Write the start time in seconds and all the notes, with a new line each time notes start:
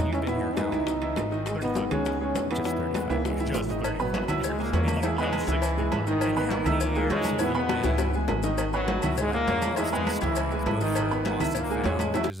Already playing: E2 D#4
0.13 E3 C#4 E4 E5, high conga, high timbale, maracas
0.27 E3 B3 E4 E5, high bongo, high conga, maracas
0.42 high bongo, high conga
0.57 G#3 D#4 G#4 B4, high bongo, high conga, high timbale, low timbale, maracas
0.72 C#2 E3 E4 E5, high bongo, high conga, high timbale, maracas
0.87 high bongo, high conga, maracas
1.02 E3 E4 E5, high conga, high timbale
1.16 G#1, high bongo, low bongo, high conga, high timbale, low timbale, maracas
1.31 D#3 D#4 D#5, high bongo, high conga, maracas
1.46 G#3, high bongo, high conga, high timbale, maracas
1.61 D#3 B3 D#4 D#5, high conga, high timbale, maracas
1.75 high bongo, high conga, low timbale, maracas
1.91 C#2 G#3 C#4 G#4 C#5, high conga, low conga, high timbale, maracas
2.05 high bongo, high conga, maracas
2.21 G#3 C#4 G#4 C#5, high conga
2.35 E2, high bongo, low bongo, high conga, high timbale, low timbale, maracas
2.50 E3 B3 E4 E5, high conga, high timbale, maracas
2.65 E3 E4 E5, high bongo, high conga, maracas
2.79 high bongo, high conga
2.94 G#3 G#4 B4, high bongo, high conga, high timbale, low timbale, maracas
3.09 C#2 E3 A#3 E4 E5, high bongo, high conga, high timbale, maracas
3.25 G#3, high bongo, high conga, low timbale, maracas
3.40 E3 E4 E5, high conga, maracas
3.54 G#1, high bongo, low bongo, low timbale, maracas
3.69 D#3 D#4 D#5, high bongo, high conga, low timbale, maracas
3.84 D#3 D#4, cowbell, high conga, low agogo, maracas
3.99 F#2 F#3 B3 B4 B5, high conga, maracas
4.14 cowbell, high conga, low timbale, low agogo, maracas
4.28 C#2 E4 E5 E6, cowbell, high conga, low conga, low agogo, maracas
4.44 G#2 G#3, cowbell, high conga, maracas
4.58 A#2 G#3 A#3 G#4 G#5, high conga, maracas
4.73 E2 C#4 C#5 C#6, cowbell, high conga, low timbale, low agogo, maracas
4.87 cowbell, high conga, low agogo, maracas
5.02 G#2 E3 G#3 E4 E5, cowbell, high conga, low agogo, maracas
5.17 G#2 G#3 B3 B4 B5, high conga, maracas
5.32 cowbell, high conga, low timbale, low agogo, maracas
5.47 C#2 E3 E4 E5, cowbell, high conga, maracas
5.62 cowbell, high conga, low agogo, maracas
5.77 G#3 G#4 G#5, high conga, maracas
5.92 G#1, cowbell, high conga, low timbale, low agogo, maracas
6.07 D#3 D#4 D#5, high conga, maracas
6.21 cowbell, high conga, low agogo, maracas
6.36 B3 B4 B5, high conga, maracas
6.50 D#3 D#4, cowbell, high conga, low timbale, low agogo, maracas
6.65 C#2 E4 E5 E6, cowbell, high conga, low conga, low agogo, maracas
6.80 A#2 A#3, cowbell, high conga, maracas
6.95 G#3 G#4 G#5, high conga, maracas
7.10 E2 G#2 G#3 C#4 C#5 C#6, cowbell, high conga, low timbale, low agogo, maracas
7.24 cowbell, high conga, low agogo, maracas
7.39 B2 E3 B3 E4 E5, cowbell, high conga, low agogo, maracas
7.54 B2 B3 B4 B5, high conga, maracas
7.69 cowbell, high bongo, high conga, low timbale, low agogo, maracas
7.83 C#2 E3 E4 E5, cowbell, high bongo, high conga, maracas
7.98 cowbell, high bongo, high conga, low agogo, maracas
8.14 G#3 G#4 G#5, high conga, maracas
8.28 G#1, cowbell, low bongo, high conga, low timbale, low agogo, maracas
8.43 D#3 D#4 D#5, low bongo, high conga, maracas
8.58 D#3 D#4, cowbell, high conga, low agogo, maracas
8.73 F#2 F#3 B3 B4 B5, high conga, maracas
8.88 cowbell, high conga, low timbale, low agogo, maracas
9.02 C#2 E4 E5 E6, cowbell, high conga, low conga, low agogo, maracas
9.17 G#2 G#3, cowbell, high conga, maracas
9.32 A#2 G#3 A#3 G#4 G#5, high conga, maracas
9.47 E2 C#4 C#5 C#6, cowbell, high conga, low timbale, low agogo, maracas
9.62 cowbell, high conga, low agogo, maracas
9.76 G#2 E3 G#3 E4 E5, cowbell, high conga, low agogo, maracas
9.92 G#2 G#3 B3 B4 B5, high conga, maracas
10.06 cowbell, high conga, low timbale, low agogo, maracas
10.21 C#2 E3 E4 E5, cowbell, high conga, maracas
10.36 cowbell, high conga, low agogo, maracas
10.51 G#3 G#4 G#5, high conga, maracas
10.66 G#1, cowbell, high conga, low timbale, low agogo, maracas
10.81 D#3 D#4 D#5, high conga, maracas
10.96 cowbell, high conga, low agogo, maracas
11.11 B3 B4 B5, high conga, maracas
11.25 D#3 D#4, cowbell, high conga, low timbale, low agogo, maracas
11.40 C#2 E4 E5 E6, cowbell, high conga, low conga, low agogo, maracas
11.55 A#2 A#3, cowbell, high conga, maracas
11.69 G#3 G#4 G#5, high conga, maracas
11.84 E2 G#2 G#3 C#4 C#5 C#6, cowbell, high conga, low timbale, low agogo, maracas
11.99 cowbell, high conga, low agogo, maracas
12.14 F#2 E3 F#3 E4 E5, cowbell, high bongo, high conga, low agogo, maracas
12.24 high bongo